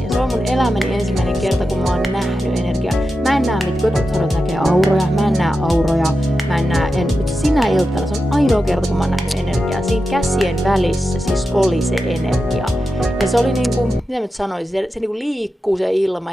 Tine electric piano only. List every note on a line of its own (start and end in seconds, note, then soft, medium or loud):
0.00 0.14 F#3 medium
0.00 0.11 F#4 medium
0.00 0.12 G#4 medium
0.00 0.14 A#4 medium
0.00 0.14 F5 loud
0.00 0.13 F#5 medium
0.09 1.11 B3 medium
0.09 1.12 F#4 medium
0.09 1.13 G#4 medium
0.14 1.13 C#5 medium
0.14 1.14 D#5 loud
1.15 1.82 B3 medium
1.15 1.82 F#4 medium
1.15 1.82 G#4 medium
1.15 1.83 C#5 medium
1.15 1.83 D#5 loud
1.84 2.86 B3 loud
1.84 2.86 F#4 medium
1.84 2.87 G#4 medium
1.84 2.88 C#5 medium
1.89 2.88 D#5 loud
2.88 3.90 D3 medium
2.88 3.91 D4 medium
2.88 3.91 F#4 medium
2.88 3.92 C#5 medium
2.94 3.93 E5 loud
3.94 4.11 D3 medium
3.94 4.12 D4 medium
3.94 4.12 F#4 medium
3.94 4.12 C#5 medium
3.94 4.13 E5 loud
4.62 5.64 D3 medium
4.62 5.65 D4 medium
4.62 5.66 F#4 medium
4.62 5.66 C#5 medium
4.67 5.67 F#5 medium
5.67 6.69 C#3 medium
5.67 6.70 C#4 medium
5.67 6.70 E4 medium
5.71 6.71 B4 medium
5.71 6.72 D#5 medium
6.73 7.39 C#3 medium
6.73 7.40 C#4 medium
6.73 7.40 E4 medium
6.73 7.40 B4 medium
6.73 7.41 C#5 loud
7.42 7.57 C#3 medium
7.42 7.58 C#4 medium
7.42 7.58 E4 medium
7.42 7.58 B4 medium
7.42 7.59 E5 medium
7.60 8.43 C#3 medium
7.60 8.44 C#4 medium
7.60 8.45 E4 medium
7.64 8.46 B4 medium
7.64 8.46 F#5 medium
8.46 9.48 F#3 medium
8.46 9.49 F#4 medium
8.46 9.50 G#4 medium
8.46 9.50 A#4 medium
8.52 9.51 F5 medium
9.52 9.70 F#3 medium
9.52 9.70 F#4 medium
9.52 9.71 G#4 medium
9.52 9.71 A#4 medium
9.52 9.71 F5 loud
10.22 11.23 F#3 medium
10.22 11.24 F#4 medium
10.22 11.24 G#4 medium
10.22 11.25 A#4 medium
10.27 11.26 F#5 medium
11.25 12.27 B3 medium
11.25 12.28 F#4 medium
11.25 12.28 G#4 medium
11.29 12.29 C#5 medium
11.29 12.30 D#5 medium
12.31 12.98 B3 loud
12.31 12.98 F#4 medium
12.31 12.98 G#4 medium
12.31 12.99 C#5 medium
12.31 12.99 D#5 loud
13.00 13.99 B3 loud
13.00 13.99 F#4 medium
13.00 13.99 G#4 medium
13.00 13.99 C#5 medium
13.05 13.99 D#5 loud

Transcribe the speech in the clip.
Ja se on mun elämäni ensimmäinen kerta, kun mä oon nähnyt energiaa. Mä en näe mitään, jotkut sanoo, että näkee auroja, mä en mm. näe auroja, mä en näe, en, mutta sinä iltana se on ainoa kerta, kun mä oon nähnyt energiaa. Siinä käsien välissä siis oli se energia. Ja se oli niin kuin, mitä mä sanoisin, se, se niin kuin liikkuu se ilma